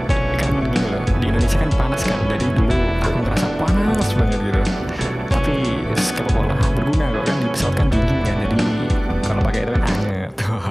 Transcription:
0.00 1.03 A3 medium
0.00 1.06 E5 medium
0.00 1.06 C#6 medium
0.00 1.06 D6 medium
0.09 0.50 B1 loud
0.09 1.07 B2 medium
0.09 1.07 D3 medium
0.09 1.05 E3 medium
0.09 1.05 A3 medium
0.09 1.05 C#4 medium
0.09 0.59 C#4 loud
0.09 1.07 F#4 loud
0.09 kick loud
0.09 closed hi-hat loud
0.43 closed hi-hat medium
0.62 0.72 A1 medium
0.62 0.73 A3 medium
0.75 1.24 B3 medium
0.75 snare loud
0.75 closed hi-hat medium
1.06 1.59 F#1 medium
1.06 1.67 F#2 loud
1.06 1.68 E3 medium
1.06 1.68 A3 medium
1.06 2.68 A3 medium
1.06 1.68 B3 medium
1.06 1.68 C#4 medium
1.06 1.68 G#4 loud
1.06 2.68 G#5 medium
1.06 2.68 B5 medium
1.06 2.68 E6 medium
1.06 kick loud
1.06 closed hi-hat medium
1.28 2.67 C#4 medium
1.39 kick medium
1.39 closed hi-hat loud
1.71 kick medium
1.71 closed hi-hat medium
1.91 2.65 F#2 medium
1.91 2.65 E3 medium
1.91 2.65 A3 medium
1.91 2.65 B3 medium
1.91 2.65 C#4 medium
1.91 2.65 G#4 medium
2.04 snare loud
2.04 closed hi-hat loud
2.38 2.53 F#1 loud
2.38 closed hi-hat medium
2.58 kick medium
2.69 3.11 E1 loud
2.69 4.22 E2 loud
2.69 4.22 G3 medium
2.69 4.22 A3 medium
2.69 4.22 B3 medium
2.69 4.23 D4 medium
2.69 3.20 E4 loud
2.69 4.23 F#4 loud
2.69 6.25 A4 medium
2.69 4.96 F#5 medium
2.69 4.96 A5 medium
2.69 4.96 D6 medium
2.69 kick loud
2.69 closed hi-hat loud
3.04 closed hi-hat medium
3.22 3.33 G1 medium
3.22 3.34 C#4 medium
3.36 3.85 D4 medium
3.36 snare loud
3.36 closed hi-hat medium
3.68 kick loud
3.68 closed hi-hat medium
3.88 3.98 E1 medium
3.88 4.82 B3 medium
4.01 4.26 G1 medium
4.01 closed hi-hat loud
4.19 kick loud
4.32 closed hi-hat medium
4.52 4.95 E2 medium
4.52 4.95 G3 medium
4.52 4.95 A3 medium
4.52 4.95 B3 medium
4.52 4.95 D4 medium
4.52 4.96 F#4 medium
4.52 kick loud
4.65 snare loud
4.65 closed hi-hat loud
4.98 5.24 B1 medium
4.98 5.29 B2 loud
4.98 5.29 E3 medium
4.98 5.29 A3 medium
4.98 5.29 C#4 medium
4.98 5.29 D4 medium
4.98 5.29 F#4 loud
4.98 7.89 E5 medium
4.98 6.28 C#6 medium
4.98 6.28 D6 medium
4.98 closed hi-hat medium
5.30 5.72 B1 loud
5.30 6.28 B2 medium
5.30 6.29 D3 medium
5.30 6.26 E3 medium
5.30 6.27 A3 medium
5.30 6.27 C#4 medium
5.30 5.80 C#4 loud
5.30 6.29 F#4 loud
5.30 kick loud
5.30 closed hi-hat loud
5.65 closed hi-hat medium
5.84 5.94 A1 medium
5.84 5.96 A3 medium
5.96 6.45 B3 loud
5.96 snare loud
5.96 closed hi-hat medium
6.28 6.80 F#1 loud
6.28 6.89 F#2 loud
6.28 6.89 E3 medium
6.28 6.89 A3 medium
6.28 10.11 A3 medium
6.28 6.90 B3 medium
6.28 6.90 C#4 medium
6.28 6.90 G#4 loud
6.28 7.90 G#5 medium
6.28 7.90 B5 medium
6.28 kick loud
6.28 closed hi-hat medium
6.49 7.88 C#4 medium
6.61 kick medium
6.61 closed hi-hat loud
6.93 kick medium
6.93 closed hi-hat medium
7.13 7.86 F#2 medium
7.13 7.86 E3 medium
7.13 7.87 A3 medium
7.13 7.87 B3 medium
7.13 7.87 C#4 medium
7.13 7.87 G#4 medium
7.26 snare loud
7.26 closed hi-hat loud
7.60 7.75 F#1 loud
7.60 closed hi-hat medium
7.80 kick loud
7.91 8.33 E1 loud
7.91 9.44 E2 loud
7.91 9.44 G3 medium
7.91 9.44 A3 medium
7.91 9.44 B3 medium
7.91 9.44 D4 medium
7.91 8.41 E4 loud
7.91 9.44 F#4 loud
7.91 10.11 F#5 medium
7.91 10.11 A5 medium
7.91 10.11 D6 medium
7.91 kick loud
7.91 closed hi-hat loud
8.26 closed hi-hat medium
8.44 8.55 G1 medium
8.44 8.56 C#4 medium
8.56 9.06 D4 medium
8.56 snare loud
8.56 closed hi-hat medium
8.90 kick loud
8.90 closed hi-hat medium
9.09 9.20 E1 medium
9.09 10.03 B3 medium
9.23 9.48 G1 loud
9.23 closed hi-hat loud
9.41 kick loud
9.54 closed hi-hat medium
9.74 10.11 E2 medium
9.74 10.11 G3 medium
9.74 10.11 A3 medium
9.74 10.11 B3 medium
9.74 10.11 D4 medium
9.74 10.11 F#4 medium
9.74 kick loud
9.87 snare loud
9.87 closed hi-hat medium

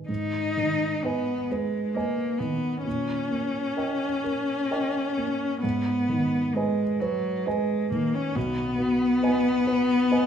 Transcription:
0.00 0.11 D#3 soft
0.00 0.12 B4 soft
0.00 0.11 D#5 soft
0.00 0.11 G#5 soft
0.09 2.81 G#2 soft
0.09 1.05 D#4 medium
0.57 1.33 D#3 soft
1.04 1.52 B3 medium
1.04 1.47 B4 soft
1.04 1.47 D#5 soft
1.04 1.48 G#5 soft
1.50 1.96 G#3 soft
1.50 1.94 B4 soft
1.94 2.40 A#3 medium
1.94 2.37 B4 soft
1.94 2.37 D#5 soft
1.94 2.37 G#5 soft
2.38 2.85 D#3 soft
2.38 2.82 B3 medium
2.83 5.59 A#2 soft
2.83 5.58 C#4 medium
3.31 4.06 A#3 soft
3.77 4.20 A#4 soft
3.77 4.20 D#5 soft
3.77 4.21 G5 soft
4.24 4.70 A#4 soft
4.71 5.13 A#4 soft
4.71 5.13 D#5 soft
4.71 5.14 G5 soft
5.18 5.63 A#3 soft
5.61 8.32 G#2 soft
5.61 6.57 B3 medium
6.09 6.83 D#3 soft
6.55 7.02 G#3 medium
6.55 6.98 B4 soft
6.55 6.98 D#5 soft
6.55 6.98 G#5 soft
7.01 7.48 F#3 medium
7.01 7.45 B4 soft
7.46 7.91 G#3 medium
7.46 7.88 B4 soft
7.46 7.88 D#5 soft
7.46 7.88 G#5 soft
7.91 8.36 D#3 soft
7.91 8.16 A#3 medium
8.15 8.37 C#4 medium
8.35 10.27 B1 soft
8.35 10.27 B3 medium
8.78 9.49 B2 soft
9.23 9.63 B4 soft
9.23 9.64 D#5 soft
9.23 9.64 G#5 soft
9.67 10.10 B4 soft
10.12 10.27 B4 soft
10.12 10.27 D#5 soft
10.12 10.27 G#5 soft

